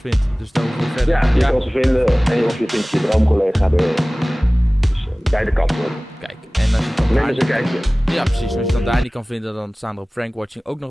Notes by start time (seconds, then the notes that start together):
0.12 G1, kick, closed hi-hat
0.55 snare, closed hi-hat
0.80 snare
0.98 D#1, closed hi-hat
1.22 A#1, snare
1.41 kick, closed hi-hat
1.84 kick, closed hi-hat
2.08 A#1, snare
2.26 snare, closed hi-hat
2.50 closed hi-hat
2.69 open hi-hat
2.94 snare
3.12 D2, closed hi-hat
3.55 D2, kick, closed hi-hat
3.79 snare
3.97 snare, closed hi-hat
4.22 snare
4.42 A#1
4.65 G1
4.83 kick, closed hi-hat
5.26 kick, closed hi-hat
5.51 F1
5.69 snare, closed hi-hat
6.55 A#1, open hi-hat
6.79 snare
6.97 A#1, snare, closed hi-hat
7.41 snare, closed hi-hat
7.65 snare
7.83 D#1, closed hi-hat
8.08 snare
8.26 G3 F4 A#4, kick, closed hi-hat
8.69 kick, closed hi-hat
8.93 G1, snare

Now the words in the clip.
vindt. Dus daar hoeven we verder... Ja, je ja. kan ze vinden en of je vindt je droomcollega er... Uh, dus beide kanten op. Kijk, en als je het dan Neem daar eens een kijkje. Ja, precies. En als je dan daar niet kan vinden, dan staan er op Frankwatching ook nog